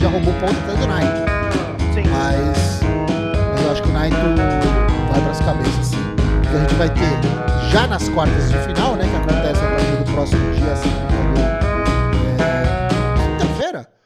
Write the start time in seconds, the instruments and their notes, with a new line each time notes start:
Already playing: upright piano E3
0.00 baritone saxophone E2, upright bass E2, upright piano G#3 B3 E4, snare
0.23 tenor saxophone C#3, kick, closed hi-hat, tambourine
0.37 upright bass E2
0.48 upright piano E3 G#3 B3 E4, snare, clap, closed hi-hat, tambourine
0.74 upright bass F#2, baritone saxophone G#2, tenor saxophone D#3, upright piano E3 G#3 B3 E4, kick, closed hi-hat, tambourine
1.00 tenor saxophone E3, upright piano E3 G#3 B3 E4, snare, closed hi-hat, tambourine
1.15 closed hi-hat
1.27 upright bass G#2, tenor saxophone G#3, kick, closed hi-hat, tambourine
1.39 upright bass F#2, upright piano E3 G#3 B3 E4, snare
1.52 upright bass G#2, snare, clap, closed hi-hat, tambourine
1.78 upright bass D#2, baritone saxophone F#2, upright piano E3 G#3 B3 E4, closed hi-hat, tambourine
2.04 upright bass E2, baritone saxophone E2, upright piano E3 G#3 B3 E4, kick, snare, closed hi-hat, tambourine
2.30 tenor saxophone C#3, kick, closed hi-hat, tambourine
2.43 upright bass E2
2.55 upright bass F#2, upright piano E3 G#3 B3 E4, snare, clap, closed hi-hat, tambourine
2.82 upright bass G#2, baritone saxophone G#2, tenor saxophone D#3, upright piano E3 G#3 B3 E4, kick, closed hi-hat
3.07 upright piano E3 G#3 B3 E4, tenor saxophone E3, snare, closed hi-hat, tambourine
3.34 upright bass F#2, tenor saxophone G#3, kick, closed hi-hat, tambourine
3.46 upright bass G#2, upright piano E3 G#3 B3 E4
3.58 snare, clap, closed hi-hat, tambourine
3.84 upright bass G#1, baritone saxophone F#2, upright piano D#3 G#3 B3 D#4, kick, closed hi-hat, tambourine
4.11 baritone saxophone G#2, tenor saxophone E3, snare, closed hi-hat, tambourine
4.36 tenor saxophone F#3, kick, closed hi-hat, tambourine
4.49 upright bass G#1, closed hi-hat
4.62 upright bass G#1, upright piano D#3 G#3 B3 D#4, tenor saxophone G#3, snare, clap, closed hi-hat, tambourine
4.88 upright bass A1, baritone saxophone B2, upright piano D#3 G#3 B3 D#4, tenor saxophone D#3, kick, closed hi-hat, tambourine
5.14 upright piano D#3 G#3 B3 D#4, snare, closed hi-hat
5.41 upright bass B1, kick, closed hi-hat, tambourine
5.53 upright bass A1, upright piano D#3 G#3 B3 D#4
5.65 upright bass B1, snare, clap, closed hi-hat, tambourine
5.91 upright bass G1, baritone saxophone G#2, upright piano D#3 G#3 B3 D#4, closed hi-hat, tambourine
6.18 upright bass G#1, baritone saxophone G#2, upright piano D#3 G#3 B3 D#4, kick, snare, closed hi-hat, tambourine
6.44 tenor saxophone C#3, kick, closed hi-hat, tambourine
6.57 upright bass G#1
6.69 upright bass A1, upright piano D#3 G#3 B3 D#4, snare, clap, closed hi-hat, tambourine
6.95 upright bass B1, baritone saxophone B2, upright piano D#3 G#3 B3 D#4, tenor saxophone D#3, kick, closed hi-hat
7.21 tenor saxophone B2, upright piano D#3 G#3 B3 D#4, snare, closed hi-hat, tambourine
7.48 upright bass A1, kick, closed hi-hat, tambourine
7.60 upright bass B1, upright piano D#3 G#3 B3 D#4
7.72 upright bass D#2, snare, clap, closed hi-hat, tambourine
7.99 upright bass D#1, baritone saxophone G#2, upright piano D#3 G#3 B3 D#4, closed hi-hat, tambourine
8.25 upright bass E1, baritone saxophone E2, upright piano E3 G#3 B3 E4, kick, snare, closed hi-hat, tambourine
8.51 tenor saxophone C#3, kick, closed hi-hat, tambourine
8.64 upright bass E1
8.76 upright bass F#1, upright piano E3 G#3 B3 E4, snare, clap, closed hi-hat, tambourine
9.01 upright bass G#1, baritone saxophone G#2, tenor saxophone D#3, upright piano E3 G#3 B3 E4, kick, closed hi-hat, tambourine
9.27 tenor saxophone E3, upright piano E3 G#3 B3 C#4, snare, closed hi-hat, tambourine
9.53 upright bass F#1, tenor saxophone G#3, kick, closed hi-hat, tambourine
9.67 upright bass G#1, upright piano E3 G#3 B3 C#4
9.79 upright bass B1, snare, clap, closed hi-hat, tambourine
10.06 upright bass D#1, baritone saxophone F#2, upright piano E3 G#3 B3 E4, closed hi-hat, tambourine
10.32 upright bass E1, baritone saxophone E2, upright piano E3 G#3 B3 E4, kick, snare, closed hi-hat, tambourine
10.58 tenor saxophone C#3, kick, closed hi-hat, tambourine
10.70 upright bass E1
10.83 upright bass F#1, upright piano E3 G#3 B3 E4, snare, clap, closed hi-hat, tambourine
11.09 upright bass G#1, baritone saxophone G#2, tenor saxophone D#3, upright piano E3 G#3 B3 E4, kick, closed hi-hat, tambourine
11.35 upright piano E3 G#3 B3 E4, tenor saxophone E3, snare, closed hi-hat, tambourine
11.61 upright bass F#1, tenor saxophone G#3, kick, closed hi-hat, tambourine
11.74 upright bass G#1, upright piano E3 G#3 B3 E4
11.86 upright bass B1, snare, clap, closed hi-hat, tambourine
12.12 upright bass B1, baritone saxophone F#2, upright piano D#3 F#3 B3 D#4, kick, closed hi-hat, tambourine
12.39 baritone saxophone B2, tenor saxophone E3, snare, closed hi-hat, tambourine
12.64 tenor saxophone F#3, kick, closed hi-hat, tambourine
12.77 upright bass B1
12.90 upright bass B1, upright piano D#3 F#3 B3 D#4, tenor saxophone G#3, snare, clap, closed hi-hat, tambourine
13.16 upright bass C#2, baritone saxophone G#2, upright piano D#3 F#3 B3 F#4, tenor saxophone D#3, kick, closed hi-hat, tambourine
13.42 upright piano D#3 F#3 B3 D#4, snare, closed hi-hat, tambourine
13.55 closed hi-hat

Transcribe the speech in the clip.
já roubou ponto até do Naito. Sim. Mas mas eu acho que o Naito vai pras cabeças sim, porque a gente vai ter já nas quartas de final, né, que acontecem a partir do próximo dia, se eu não me engano, é, quinta-feira?